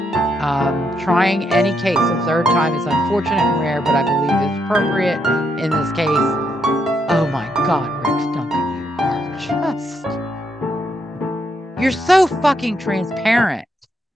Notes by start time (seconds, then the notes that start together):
Already playing: G3 A3 E4 A#5
0.13 D2 A5
0.60 F3 A3 F4
1.09 F3 A3 F4
1.51 A#2 D5
1.96 F3 A#3 F4 D6
2.46 F3 A#3 F4 C6
2.91 F2 A#5
3.26 A5
3.38 F3 A#3 F4 A#5
3.86 F3 A#3 F4 A#5
4.07 A5
4.29 G2 G5
4.75 D#3 A#3 G4 G6
5.25 D#3 A#3 G4 F6
5.71 A1 E6
6.07 D6
6.15 C#3 A3 G4 E6
6.64 C#3 A3 G4 C#6
6.86 E5
7.09 A#1 D5
7.56 D3 D4 F4 D6
8.05 D3 D4 F4 C6
8.51 F2 A#5
8.99 D3 D4 F4 G5
9.49 D3 D4 F4 F5
10.04 A1 C#5
10.61 E3 A3 A4
11.21 E3 A3 A4
11.77 E2
12.31 E3 A3 A4
12.86 E3 A3 A4
13.11 E5
13.35 D1 D2 F5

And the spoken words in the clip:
Um, trying any case a third time is unfortunate and rare, but I believe is appropriate in this case. Oh my God, Rex Duncan, you are just you're so fucking transparent.